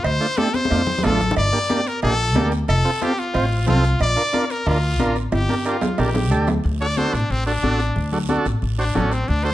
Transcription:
0.04 upright bass D2, trumpet C5, cowbell, high conga, long guiro
0.20 transistor combo organ A3 D4 F4
0.37 transistor combo organ A3 D4 G4, trumpet A4, cowbell, high conga, short guiro
0.54 trumpet C5, high conga, short guiro
0.65 high conga
0.70 upright bass F2, transistor combo organ A3 D4 F4, cowbell, long guiro
0.76 high conga
0.87 low conga
0.98 low conga
1.03 upright bass A1, transistor combo organ A3 D4 F4, trumpet A4, cowbell, low timbale, short guiro
1.09 low conga
1.20 low conga, short guiro
1.31 low conga
1.36 upright bass G1, trumpet D5, cowbell, high conga, long guiro
1.52 transistor combo organ A#3 D4 G4
1.69 transistor combo organ A#3 D4 G4, cowbell, high conga, short guiro
1.86 trumpet A#4, short guiro
2.02 upright bass A#1, transistor combo organ A#3 D4 G4, trumpet A4, cowbell, high conga, long guiro
2.35 upright bass D2, transistor combo organ A#3 D4 G4, cowbell, high conga, low timbale, short guiro
2.52 short guiro
2.68 upright bass F1, trumpet A4, cowbell, high conga, long guiro
2.85 transistor combo organ C4 F4 A4
3.01 transistor combo organ C4 F4 A4, trumpet G4, cowbell, high conga, short guiro
3.17 trumpet F4, short guiro
3.33 upright bass A1, transistor combo organ C4 F4 C5, cowbell, high conga, long guiro
3.66 upright bass C2, transistor combo organ C4 F4 A4, trumpet F4, cowbell, high conga, low conga, short guiro
3.84 short guiro
4.00 upright bass A#1, trumpet D5, cowbell, high conga, long guiro
4.16 transistor combo organ D4 F4 A#4
4.33 transistor combo organ D4 F4 A#4, cowbell, high conga, short guiro
4.50 trumpet A#4, short guiro
4.66 upright bass D2, transistor combo organ D4 F4 A#4, trumpet F4, cowbell, high conga, long guiro
4.99 upright bass A1, transistor combo organ D4 F4 A#4, cowbell, high conga, short guiro
5.16 short guiro
5.32 upright bass G1, trumpet G4, cowbell, high conga, high timbale, long guiro
5.49 transistor combo organ D4 G4 A#4, high conga
5.65 transistor combo organ D4 G4 A#4, trumpet F4, cowbell, short guiro
5.81 low conga, low timbale, short guiro
5.98 upright bass A#1, transistor combo organ D4 G4 A#4, trumpet G4, cowbell, low timbale, long guiro
6.14 low conga, low timbale
6.31 upright bass D2, transistor combo organ D4 G4 A4, cowbell, short guiro
6.47 low conga, low timbale, short guiro
6.64 upright bass D2, high conga, long guiro
6.81 transistor combo organ D4 F#4 A4, trumpet D5
6.97 transistor combo organ D4 F#4 A4, trumpet C5, high conga, short guiro
7.13 upright bass A1, trumpet D4, short guiro
7.30 upright bass A1, trumpet C4, high conga, long guiro
7.46 transistor combo organ D4 F#4 A4, trumpet D4
7.63 upright bass A1, transistor combo organ D4 F#4 A4, high conga, short guiro
7.80 short guiro
7.96 upright bass D2, high conga, long guiro
8.12 transistor combo organ D4 F#4 A4, low conga
8.29 transistor combo organ D4 F#4 A4, high conga, short guiro
8.45 upright bass A1, short guiro
8.62 upright bass A1, high conga, long guiro
8.78 transistor combo organ D4 F#4 C5, trumpet D4
8.94 upright bass A1, trumpet C#4, transistor combo organ D4 F#4 A4, high conga, low conga, short guiro
9.12 trumpet C4, short guiro
9.28 upright bass D2, trumpet D4, high conga, long guiro
9.44 transistor combo organ D4 F#4 A4, trumpet C5

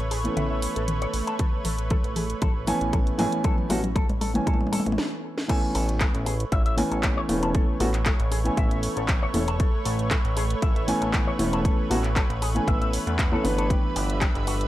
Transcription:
Already playing: analog synth pad A3 B4 C#5
0.00 analog synth bass A1
0.11 clean electric guitar G#4, open hi-hat
0.24 grand piano E3 A3 B3 C#4, closed hi-hat
0.37 analog synth bass A1, clean electric guitar E5, closed hi-hat, mid tom
0.51 clean electric guitar E5
0.62 open hi-hat
0.76 analog synth bass A1, clean electric guitar A4, closed hi-hat
0.88 closed hi-hat, mid tom
1.02 clean electric guitar C#5, closed hi-hat
1.14 analog synth bass A1, open hi-hat
1.27 clean electric guitar A5, closed hi-hat
1.39 clean electric guitar A4, kick, closed hi-hat, mid tom
1.65 analog synth bass A1, clean electric guitar A4, open hi-hat, mid tom
1.78 closed hi-hat
1.90 clean electric guitar A4, kick, closed hi-hat, mid tom
2.04 analog synth bass A1, closed hi-hat
2.16 clean electric guitar G#4, open hi-hat, mid tom
2.30 closed hi-hat
2.42 analog synth bass A1, clean electric guitar A4, kick, closed hi-hat, mid tom
2.67 grand piano E3 A3 B3 C#4 G#5, clean electric guitar A4, open hi-hat, mid tom
2.81 analog synth bass A1, closed hi-hat
2.93 clean electric guitar A4, kick, closed hi-hat, mid tom
3.07 closed hi-hat
3.18 analog synth bass A1, grand piano E3 A3 B3 C#4 G#5, clean electric guitar G#4, open hi-hat, mid tom
3.32 closed hi-hat
3.44 clean electric guitar A4, kick, closed hi-hat, mid tom
3.58 mid tom
3.69 analog synth bass A1, grand piano E3 A3 B3 C#4 F#4, clean electric guitar A4, open hi-hat, mid tom
3.84 closed hi-hat, mid tom
3.96 clean electric guitar A4, kick, closed hi-hat, mid tom
4.09 analog synth bass A1, closed hi-hat, mid tom
4.21 clean electric guitar A4, open hi-hat, mid tom
4.34 grand piano E3 A3 B3 C#4 G#5, closed hi-hat, mid tom
4.47 analog synth bass A1, clean electric guitar A4, kick, closed hi-hat, mid tom
4.54 mid tom
4.61 mid tom
4.67 mid tom
4.72 clean electric guitar A4, open hi-hat, mid tom
4.80 mid tom
4.86 analog synth bass A1, closed hi-hat, mid tom
4.92 mid tom
4.98 snare
5.38 snare
5.48 grand piano E3 A3 B3 C#4 G#5, analog synth pad A3 B4 C#5, clean electric guitar A4, kick, closed hi-hat, crash
5.75 analog synth bass A1, clean electric guitar A4, open hi-hat
5.89 closed hi-hat
6.00 clean electric guitar A4, kick, clap, closed hi-hat
6.14 analog synth bass A1, closed hi-hat
6.26 clean electric guitar G#4, open hi-hat
6.40 closed hi-hat
6.52 analog synth bass A1, clean electric guitar E5, kick, closed hi-hat
6.66 clean electric guitar E5, closed hi-hat
6.77 grand piano E3 A3 B3 C#4 G#5, open hi-hat
6.91 analog synth bass A1, clean electric guitar A4, closed hi-hat
7.03 kick, clap, closed hi-hat
7.17 clean electric guitar C#5
7.29 analog synth bass E1, grand piano E3 A3 B3 C#4, open hi-hat
7.43 clean electric guitar A5, closed hi-hat
7.55 clean electric guitar A4, kick, closed hi-hat
7.80 analog synth bass A1, grand piano E3 A3 B3 C#4 F#4, clean electric guitar A4, open hi-hat
7.94 clap, closed hi-hat
8.06 clean electric guitar A4, kick, clap, closed hi-hat
8.20 analog synth bass A1, closed hi-hat
8.32 clean electric guitar G#4, open hi-hat
8.44 grand piano E3 A3 B3 C#4 G#5, closed hi-hat
8.57 analog synth bass A1, clean electric guitar E5, kick, closed hi-hat
8.71 clean electric guitar E5, closed hi-hat
8.83 open hi-hat
8.97 analog synth bass A1, clean electric guitar A4, closed hi-hat
9.08 kick, clap, closed hi-hat
9.23 clean electric guitar C#5
9.34 analog synth bass E1, grand piano E3 A3 B3 C#4 A4, open hi-hat
9.48 clean electric guitar A5, closed hi-hat
9.60 clean electric guitar A4, kick, closed hi-hat
9.85 analog synth bass A1, clean electric guitar A4, open hi-hat
9.99 closed hi-hat
10.11 clean electric guitar A4, kick, clap, closed hi-hat
10.25 analog synth bass A1, closed hi-hat
10.37 clean electric guitar G#4, open hi-hat
10.50 closed hi-hat
10.62 analog synth bass A1, clean electric guitar E5, kick, closed hi-hat
10.76 clean electric guitar E5, closed hi-hat
10.87 grand piano E3 A3 B3 C#4 G#5, open hi-hat
11.02 analog synth bass A1, clean electric guitar A4, closed hi-hat
11.13 kick, clap, closed hi-hat
11.27 clean electric guitar C#5
11.39 analog synth bass E1, grand piano E3 A3 B3 C#4, open hi-hat
11.53 clean electric guitar A5, closed hi-hat
11.65 clean electric guitar A4, kick, closed hi-hat
11.90 analog synth bass A1, grand piano E3 A3 B3 C#4 F#4, clean electric guitar A4, open hi-hat
12.04 clap, closed hi-hat
12.16 clean electric guitar A4, kick, clap, closed hi-hat
12.30 analog synth bass A1, closed hi-hat
12.42 clean electric guitar G#4, open hi-hat
12.54 grand piano E3 A3 B3 C#4 G#5, closed hi-hat
12.68 analog synth bass A1, clean electric guitar E5, kick, closed hi-hat
12.81 clean electric guitar E5, closed hi-hat
12.93 open hi-hat
13.07 analog synth bass E2, clean electric guitar A3, closed hi-hat
13.19 kick, clap, closed hi-hat
13.32 grand piano E3 A3 B3 C#4 A4, clean electric guitar A4
13.43 analog synth bass G1, grand piano E3 A3 B3 D4 B4, open hi-hat
13.58 clean electric guitar A4, closed hi-hat
13.70 analog synth pad G3 E5, clean electric guitar G4, kick, closed hi-hat
13.96 analog synth bass G1, clean electric guitar G4, open hi-hat
14.10 closed hi-hat
14.21 clean electric guitar G4, kick, clap, closed hi-hat
14.35 analog synth bass G1, closed hi-hat
14.47 clean electric guitar F#4, open hi-hat
14.61 closed hi-hat

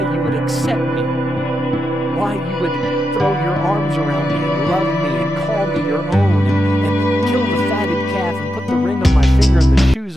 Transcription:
Already playing: nylon-string guitar C3 D4 E4, string quartet E3 C4 D4, synth texture B4 B5
0.27 nylon-string guitar C3
0.64 nylon-string guitar E4
1.37 nylon-string guitar D4
1.73 nylon-string guitar E4
2.83 nylon-string guitar D4
3.19 nylon-string guitar D3, string quartet F3 E4 D5
3.56 nylon-string guitar E4
4.30 nylon-string guitar D4
4.66 nylon-string guitar E4
5.76 nylon-string guitar D4
6.11 nylon-string guitar G2, string quartet A3 G4 B4
6.49 nylon-string guitar D4
7.23 nylon-string guitar B3
7.59 nylon-string guitar D4
8.68 nylon-string guitar B3
9.05 analog synth bass C2, nylon-string guitar C3, kick, open hi-hat, cabasa
9.23 open hi-hat
9.41 nylon-string guitar E4, cabasa
9.61 cabasa
9.77 snare, open hi-hat, cabasa

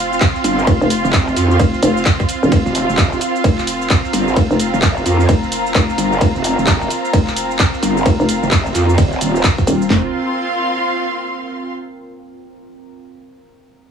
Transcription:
Already playing: fm bass F1, ambient pad C4 F4 F5, string section C4 F4 F5 C6
0.13 shaker
0.21 kick, clap, ride, shaker
0.36 shaker
0.44 wobble bass G1, open hi-hat, shaker
0.59 shaker
0.67 fm bass F1, kick, ride, shaker
0.81 fm bass F1, shaker
0.90 open hi-hat, shaker
1.04 wobble bass F1, shaker
1.13 kick, clap, ride, shaker
1.28 shaker
1.36 wobble bass F2, open hi-hat, shaker
1.51 shaker
1.60 fm bass F1, kick, ride, shaker
1.74 shaker
1.83 fm bass F1, open hi-hat, shaker
1.97 shaker
2.05 kick, clap, ride, shaker
2.20 kick, shaker
2.29 open hi-hat, shaker
2.43 fm bass D#1, shaker
2.52 fm bass F1, ambient pad A#4, kick, ride, shaker
2.66 wobble bass F1, shaker
2.75 open hi-hat, shaker
2.89 wobble bass F1, shaker
2.98 kick, clap, ride, shaker
3.13 shaker
3.21 open hi-hat, shaker
3.36 shaker
3.44 fm bass F1, kick, ride, shaker
3.58 clap, shaker
3.67 open hi-hat, shaker
3.82 shaker
3.90 kick, clap, ride, shaker
4.05 string section A#5, shaker
4.13 wobble bass G1, open hi-hat, shaker
4.28 shaker
4.36 fm bass F1, kick, ride, shaker
4.51 fm bass F1, shaker
4.60 open hi-hat, shaker
4.74 wobble bass F1, shaker
4.82 kick, clap, ride, shaker
4.97 shaker
5.06 wobble bass F2, open hi-hat, shaker
5.20 shaker
5.29 fm bass F1, kick, ride, shaker
5.43 shaker
5.52 open hi-hat, shaker
5.66 shaker
5.74 fm bass F1, kick, clap, ride, shaker
5.90 shaker
5.98 wobble bass G1, open hi-hat, shaker
6.13 shaker
6.21 fm bass F1, kick, ride, shaker
6.35 wobble bass F1, shaker
6.44 open hi-hat, shaker
6.58 wobble bass F1, shaker
6.67 kick, clap, ride, shaker
6.82 shaker
6.90 open hi-hat, shaker
7.05 shaker
7.13 fm bass F1, kick, ride, shaker
7.27 clap, shaker
7.36 open hi-hat, shaker
7.51 shaker
7.59 kick, clap, ride, shaker
7.74 shaker
7.83 wobble bass G1, open hi-hat, shaker
7.97 shaker
8.06 fm bass F1, kick, ride, shaker
8.20 fm bass F1, shaker
8.29 open hi-hat, shaker
8.43 wobble bass F1, shaker
8.51 kick, clap, ride, shaker
8.66 shaker
8.74 wobble bass F2, clap, open hi-hat, shaker
8.89 shaker
8.98 wobble bass D#1, kick, ride, shaker
9.13 shaker
9.21 open hi-hat, shaker
9.36 shaker
9.44 kick, clap, ride, shaker
9.58 kick, shaker
9.67 fm bass D#1, open hi-hat, shaker
9.82 shaker
9.90 fm bass F1, string section C4, snare, clap, floor tom
9.99 string section F4
10.06 string section F5
10.12 string section C6

